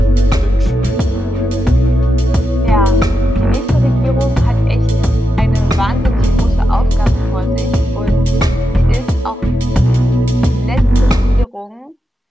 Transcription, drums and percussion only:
0.17 closed hi-hat
0.32 kick, cross-stick, closed hi-hat
0.84 closed hi-hat
0.99 kick, closed hi-hat
1.51 closed hi-hat
1.67 kick, closed hi-hat
2.18 closed hi-hat
2.34 kick, closed hi-hat
2.86 closed hi-hat
3.02 kick, cross-stick, closed hi-hat
3.54 closed hi-hat
3.68 kick, closed hi-hat
4.21 closed hi-hat
4.36 kick, closed hi-hat
4.88 closed hi-hat
5.03 kick, closed hi-hat
5.55 closed hi-hat
5.71 kick, cross-stick, closed hi-hat
6.23 closed hi-hat
6.39 kick, closed hi-hat
6.91 closed hi-hat
7.06 kick, closed hi-hat
7.58 closed hi-hat
7.74 kick, closed hi-hat
8.26 closed hi-hat
8.41 kick, cross-stick, closed hi-hat
8.93 closed hi-hat
9.08 kick, closed hi-hat
9.60 closed hi-hat
9.76 kick, closed hi-hat
9.94 closed hi-hat
10.27 closed hi-hat
10.43 kick, closed hi-hat
10.95 closed hi-hat
11.11 kick, cross-stick, closed hi-hat

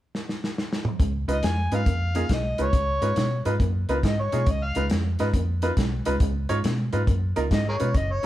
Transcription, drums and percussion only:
0.15 snare
0.29 snare
0.44 snare
0.58 snare
0.73 snare
0.85 mid tom
1.00 kick, closed hi-hat
1.29 closed hi-hat
1.43 snare, closed hi-hat
1.72 closed hi-hat
1.86 kick, closed hi-hat
2.15 closed hi-hat
2.29 kick, snare, closed hi-hat
2.58 closed hi-hat
2.73 kick, closed hi-hat
3.02 closed hi-hat
3.16 snare, closed hi-hat
3.45 closed hi-hat
3.60 kick, closed hi-hat
3.89 closed hi-hat
4.03 kick, snare, closed hi-hat
4.32 closed hi-hat
4.46 kick, closed hi-hat
4.75 closed hi-hat
4.90 snare, closed hi-hat
5.19 snare, closed hi-hat
5.34 kick, closed hi-hat
5.62 closed hi-hat
5.77 kick, snare, closed hi-hat
6.05 closed hi-hat
6.20 kick, closed hi-hat
6.49 closed hi-hat
6.64 snare, closed hi-hat
6.93 closed hi-hat
7.07 kick, closed hi-hat
7.36 closed hi-hat
7.51 kick, snare, closed hi-hat
7.80 closed hi-hat
7.94 kick, closed hi-hat

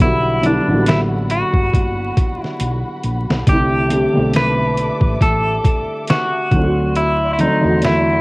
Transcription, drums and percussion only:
0.00 closed hi-hat
0.43 closed hi-hat
0.86 snare, closed hi-hat
1.30 closed hi-hat
1.53 kick
1.73 kick, closed hi-hat
2.17 kick, closed hi-hat
2.44 snare
2.60 closed hi-hat
3.04 closed hi-hat
3.30 snare
3.47 kick, closed hi-hat
3.90 closed hi-hat
4.34 snare, closed hi-hat
4.78 closed hi-hat
5.01 kick
5.21 kick, closed hi-hat
5.65 kick, closed hi-hat
6.07 snare, closed hi-hat
6.51 kick, closed hi-hat
6.95 closed hi-hat
7.39 closed hi-hat
7.82 snare, closed hi-hat

